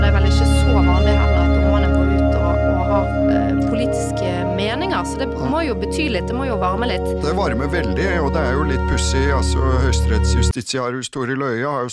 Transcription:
Already playing: D2 A2 C#4 G#4 D#5 F5
3.68 D2 A2 F#4
3.72 A#4
4.63 C#5
5.12 F#5
6.15 A#5

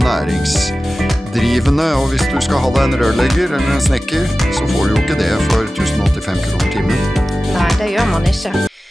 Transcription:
0.00 G3 B3 D4 F#4 G4 A4 B4 D5 F#5, kick, closed hi-hat
0.16 D2
0.28 G5, open hi-hat, high conga
0.44 muted clean electric guitar stroke, closed hi-hat
0.55 E1 G3 D4 E4 G4 B4 D5 F#5, kick, closed hi-hat, low conga
0.70 closed hi-hat
0.84 open hi-hat
0.98 E1 E4 G4 D5, closed hi-hat, high conga
1.10 kick, clap, closed hi-hat
1.26 muted clean electric guitar stroke, closed hi-hat
1.38 E1 E4 G4 D5, open hi-hat, high conga
1.54 closed hi-hat
1.65 muted clean electric guitar stroke, kick, closed hi-hat
1.81 closed hi-hat
1.93 B1, muted clean electric guitar stroke, open hi-hat
2.09 muted clean electric guitar stroke, closed hi-hat
2.20 G3 D4 E4 G4 B4 D5 F#5, kick, clap, closed hi-hat, high conga
2.36 E1, high woodblock
2.49 open hi-hat, high conga
2.64 muted clean electric guitar stroke, closed hi-hat
2.75 C2 G3 C4 D4 E4 B4, kick, closed hi-hat, low conga
2.91 closed hi-hat
3.03 open hi-hat
3.19 C2 C4 E4 B4, closed hi-hat, high conga, high woodblock
3.31 kick, clap, closed hi-hat
3.46 muted clean electric guitar stroke, closed hi-hat
3.58 C2 C4 E4 B4, open hi-hat, high conga
3.74 closed hi-hat
3.86 muted clean electric guitar stroke, kick, closed hi-hat
4.02 closed hi-hat
4.13 G1, muted clean electric guitar stroke, open hi-hat, low conga
4.29 muted clean electric guitar stroke, closed hi-hat, low conga
4.41 G3 C4 D4 E4 B4, kick, clap, closed hi-hat
4.56 C2, high woodblock
4.69 open hi-hat, high conga
4.84 muted clean electric guitar stroke, closed hi-hat
4.95 D2 F#3 C4 D4 E4 F#4 A4 C5, kick, closed hi-hat, low conga
5.12 closed hi-hat
5.24 open hi-hat
5.39 D2 D4 F#4 C5, closed hi-hat, high conga
5.51 kick, clap, closed hi-hat
5.66 muted clean electric guitar stroke, closed hi-hat
5.77 D2 D4 F#4 C5, open hi-hat, high conga
5.95 closed hi-hat
6.06 muted clean electric guitar stroke, kick, closed hi-hat
6.22 closed hi-hat
6.33 A1, muted clean electric guitar stroke, open hi-hat
6.49 muted clean electric guitar stroke, closed hi-hat
6.61 G3 B3 D4 F#4 A4 C5, kick, clap, closed hi-hat, high conga
6.77 G1, high woodblock
6.89 F#4 G4 B4, open hi-hat, high conga
7.04 closed hi-hat
7.15 G1 G3 B3 D4 A4 F#5, kick, closed hi-hat, low conga
7.31 closed hi-hat
7.44 open hi-hat
7.59 G1 F#4 G4 B4, kick, closed hi-hat, high conga, high woodblock
7.71 kick, clap, closed hi-hat
7.86 muted clean electric guitar stroke, closed hi-hat
7.98 G1 F#4 G4 B4, clap, open hi-hat, high conga
8.14 closed hi-hat
8.26 muted clean electric guitar stroke, kick, closed hi-hat
8.42 closed hi-hat
8.53 G2 G3 B3 D4 F#4 A4 G5, muted clean electric guitar stroke, open hi-hat, low conga

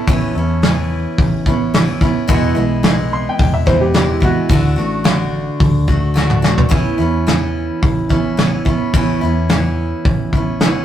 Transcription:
Already playing: E4 A4
0.07 A1 A2 E3 B3 C#4 E4, kick, open hi-hat
0.35 E2 B3 C#4 E4
0.62 E3 B3 C#4, snare, open hi-hat
0.67 E4
1.18 A1, kick, open hi-hat
1.46 B3 C#4 E4, kick, snare
1.73 E3 B3 C#4 E4, snare, open hi-hat
2.01 B3 C#4 E4, kick
2.28 E1 E2 B2 E3 G#3 B3 E4, kick, open hi-hat
2.55 B1 E3 G#3 B3 E4
2.83 E3 G#3 B3 E4, snare, open hi-hat
3.13 C6
3.29 G5
3.38 E1 G5, kick, open hi-hat
3.54 E5
3.66 E3 G#3 B3 E4 C5, kick, snare
3.81 G4
3.94 E3 G#3 B3 E4 G4, snare, open hi-hat
4.20 E3 G#3 B3 E4 F#4, kick
4.49 D2 D3 A3 D4 F#4, kick, open hi-hat
4.76 A1 A3 D4 F#4
5.04 D3 A3 D4 F#4, snare, open hi-hat
5.60 D2, kick, open hi-hat
5.88 A3 D4 F#4, kick
6.14 D3 A3 D4 F#4, snare
6.30 mid tom
6.42 A3 D4 F#4, snare
6.58 floor tom
6.69 A1 A2 E3 B3 C#4 E4, kick, open hi-hat
6.98 E2 B3 C#4 E4
7.27 E3 B3 C#4 E4, snare, open hi-hat
7.83 A1, kick, open hi-hat
8.09 B3 C#4 E4, kick, snare
8.37 E3 B3 C#4 E4, snare, open hi-hat
8.65 B3 C#4 E4, kick
8.93 A1 A2 E3 B3 C#4 E4, kick, open hi-hat
9.21 E2 B3 C#4 E4
9.49 E3 B3 C#4, snare, open hi-hat
9.53 E4
10.05 A1, kick, open hi-hat
10.33 B3 C#4 E4, kick
10.60 E3 B3 C#4, snare, open hi-hat
10.65 E4

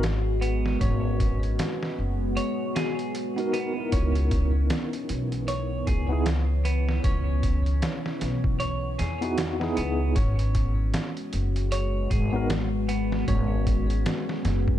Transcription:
Already playing: G#1 G#3 B3 F#4
0.03 snare, closed hi-hat
0.41 B3, closed hi-hat
0.66 snare
0.81 G#1 C#4, kick, closed hi-hat
1.20 kick, closed hi-hat
1.43 closed hi-hat
1.59 snare, closed hi-hat
1.83 snare
1.99 F#1
2.37 C#5, closed hi-hat
2.75 G#4, snare, closed hi-hat
2.99 closed hi-hat
3.15 closed hi-hat
3.36 B3 D#4 F#4 A#4, closed hi-hat
3.53 B3, closed hi-hat
3.74 B3 D#4
3.78 E4 A#4
3.92 C#2 E3 B3 C#4 C#5, kick, closed hi-hat
4.15 closed hi-hat
4.31 kick, closed hi-hat
4.70 snare, closed hi-hat
4.93 closed hi-hat
5.09 B1, closed hi-hat
5.32 closed hi-hat
5.48 C#5, closed hi-hat
5.87 C#2 G#4, kick, closed hi-hat
6.09 B3 D#4 E4 G#4
6.26 snare, closed hi-hat
6.65 B3, closed hi-hat
6.89 snare
7.04 C#2 C#4, kick, closed hi-hat
7.43 kick, closed hi-hat
7.66 closed hi-hat
7.82 snare, closed hi-hat
8.06 snare
8.21 B1, snare, closed hi-hat
8.44 kick
8.60 C#5, closed hi-hat
8.99 E2 G#4, snare, closed hi-hat
9.21 B3 D#4 E4 F#4, closed hi-hat
9.38 snare, closed hi-hat
9.60 B3 D#4 E4 G#4, snare
9.77 C#2 B3, closed hi-hat
10.15 G#1 G#3 B3 C#4 F#4, kick, closed hi-hat
10.39 closed hi-hat
10.55 kick, closed hi-hat
10.94 snare, closed hi-hat
11.17 closed hi-hat
11.33 F#1, closed hi-hat
11.56 closed hi-hat
11.72 C#5, closed hi-hat
12.10 G#1 G#4, kick, closed hi-hat
12.33 B3 D#4 F#4 A#4
12.50 snare, closed hi-hat
12.89 B3, closed hi-hat
13.12 snare
13.28 G#1 C#4, kick, closed hi-hat
13.67 kick, closed hi-hat
13.90 closed hi-hat
14.06 snare, closed hi-hat
14.29 snare
14.45 F#1, snare, closed hi-hat
14.68 kick

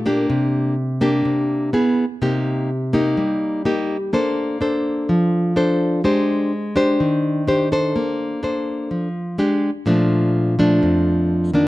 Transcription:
Already playing: A#2
0.06 A#3 D4 G4
0.30 C3
1.01 A#3 D4 G4
1.25 C3
1.73 B3 E4 G#4
2.22 C3 A#3 D#4 G4
2.93 A#3 D#4 G4
3.17 G3
3.65 A#3 D#4 G4
4.13 A#3 D4 A4 C5
4.61 D4 A4 C5
5.09 F3
5.56 D4 A4 C5
6.04 G#3 D4 G4 C5
6.76 D4 G4 C5
7.00 D#3
7.47 D4 G4 C5
7.72 D4 A4 C5
7.96 A#3
8.43 D4 A4 C5
8.91 F3
9.38 G#3 D4 G4
9.86 A#2 F3 A3 D4
10.59 F3 A3 D4
10.83 F2
11.54 D#3 A#3 D4

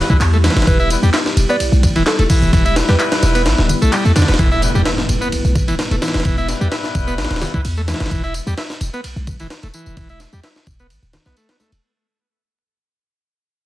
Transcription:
Already playing: G3 B3 E4 G4
0.10 B1 E3 G3 B3 E4 B4, kick, tambourine
0.20 E2, clap, ride, tambourine
0.33 A3, tambourine
0.44 E3, snare, ride, tambourine, high conga
0.50 snare, ride
0.56 G1, snare, ride, tambourine
0.62 snare, ride
0.67 E1 E3 B4, kick, ride, tambourine
0.80 E4, tambourine
0.90 G3 B3 E4 B4, ride, tambourine
1.03 E2 G3, tambourine
1.14 E4, snare, clap, ride, tambourine
1.26 snare, tambourine
1.37 E1, ride, tambourine
1.49 B3 D5, tambourine
1.60 B1, ride, tambourine
1.72 B1, tambourine, high conga
1.83 kick, ride, tambourine, low conga
1.96 D1 E3, ride, tambourine
2.06 A4, snare, clap, ride, tambourine
2.19 E1 A3 A4, ride, tambourine
2.30 E3, kick, open hi-hat, ride, tambourine
2.42 E1, tambourine
2.53 E1 E3, kick, ride, tambourine
2.65 E4, ride, tambourine, high conga
2.76 G3 B3 E4 B4, snare, ride, tambourine
2.88 E2 G3 B4, snare, tambourine, high conga
2.99 E4 B4, clap, ride, tambourine
3.12 snare, ride, tambourine
3.23 E1, snare, ride, tambourine
3.35 B3, ride, tambourine
3.46 A1, snare, ride, tambourine
3.58 D1, snare, tambourine
3.69 ride, tambourine, low conga
3.82 B1 A3, tambourine
3.92 G3, clap, ride, tambourine
4.05 E2 A3, tambourine
4.16 E2 D3, snare, ride, tambourine, high conga
4.22 snare, ride
4.28 E1 B3, snare, ride, tambourine
4.34 snare, ride
4.39 E1 E3 G3 B3 E4 B4, kick, ride, tambourine, impact
4.52 E4, tambourine
4.62 G3 B3 E4 B4, ride, tambourine
4.75 E2 G3, tambourine
4.86 E4, snare, ride, tambourine
4.98 snare, tambourine
5.09 E1, ride, tambourine
5.21 B3, tambourine
5.32 B1, ride, tambourine
5.44 B1, tambourine, high conga
5.55 kick, ride, tambourine, low conga
5.68 D1 E3, ride, tambourine
5.79 snare, ride, tambourine
5.91 E1 A3, ride, tambourine
6.02 E3, snare, ride, tambourine
6.08 snare, ride
6.14 E1, snare, ride, tambourine
6.20 snare, ride
6.25 E1 E3, kick, ride, tambourine
6.38 E4, tambourine, high conga
6.48 G3 B3 E4 B4, snare, ride, tambourine
6.61 E2 G3, tambourine
6.72 E4, snare, ride, tambourine
6.84 snare, tambourine
6.95 E1, kick, ride, tambourine
7.07 B3, tambourine
7.18 A1, snare, ride, tambourine
7.24 snare, ride
7.30 D1, snare, ride, tambourine
7.36 snare, ride
7.41 snare, ride, tambourine, low conga
7.54 B1 E3 G3 B3 E4 B4, kick, tambourine
7.65 E2, ride, tambourine
7.77 A3, tambourine
7.88 E3, snare, ride, tambourine, high conga
7.94 snare, ride
8.00 G1, snare, ride, tambourine
8.06 snare, ride
8.11 E1 E3, kick, ride, tambourine
8.24 E4, tambourine
8.34 ride, tambourine
8.47 E2 G3, tambourine
8.58 E4, snare, ride, tambourine
8.70 snare, tambourine
8.81 E1, ride, tambourine
8.93 B3, tambourine
9.04 B1, ride, tambourine
9.16 B1, tambourine, high conga
9.27 kick, ride, tambourine, low conga
9.40 D1 E3, ride, tambourine
9.50 snare, ride, tambourine
9.63 E1 A3, ride, tambourine
9.74 E3, tambourine
9.86 E1, tambourine
9.97 E1 E3, kick, ride, tambourine
10.09 E4, tambourine, high conga
10.20 snare, ride, tambourine
10.33 E2 G3, tambourine
10.43 E4, snare, ride, tambourine
10.56 snare, tambourine
10.67 E1, kick, ride, tambourine
10.79 B3, tambourine
10.90 A1, ride, tambourine
11.03 D1, tambourine
11.13 snare, ride, tambourine, low conga
11.26 B1 B3, snare, tambourine
11.37 A3, ride, tambourine
11.49 B3, snare, ride, tambourine
11.60 A3, snare, tambourine, high conga
11.72 E1, ride, tambourine

